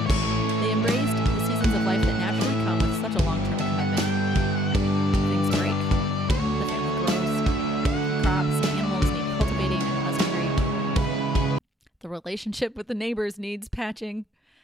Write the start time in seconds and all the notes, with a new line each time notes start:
0.06 A1 A2 E3 A3 C#4 C#5, kick, crash
0.11 A4
0.49 A3, ride
0.82 E5
0.87 C#4, snare, ride, tambourine
1.24 E3 A3, kick, ride
1.61 A2 E3 F#5, kick, ride
1.65 A3 C#4
2.01 E3 A3, kick, ride
2.40 A2 E3 A3 C#4 E5, snare, ride, tambourine
2.79 E3 A3, kick, ride
3.17 G1 G2 D3 E3 G3 B3 D4 G4, kick, ride
3.58 B3 E5, ride
3.79 F#5
3.97 D4 G5, snare, ride, tambourine
4.33 D3 E3 G3, kick, ride
4.53 F#5
4.73 G2 D3 G3 D4 D5, kick, ride
5.12 D3 G3 G4, kick, ride
5.51 G2 D3 G3 D4 E5, snare, ride, tambourine
5.72 D5
5.91 D3 E3 G3, kick, ride
6.29 D2 D3 F#3 A3 D4 F#4 C#5, kick, ride
6.68 A3, ride
7.07 E5, snare, ride, tambourine
7.46 F#3 A3 D4, kick, ride
7.84 D3 A3 D4 F#5, kick, ride
8.23 A3 D4 A4, kick, ride
8.44 E5
8.61 D3 A3 D4 E5, snare, ride, tambourine
8.83 D5
9.01 F#3 A3 D4, kick, ride
9.39 C#2 C#3 E3 G#3 C#4 E4 C#5, kick, ride
9.80 B3, ride
10.18 C#4, snare, ride, tambourine
10.56 E3 G#3 C#4, kick, ride
10.95 C#3 G#3 C#4 B4, kick, ride
11.33 G#3 C#4 G#4, kick, ride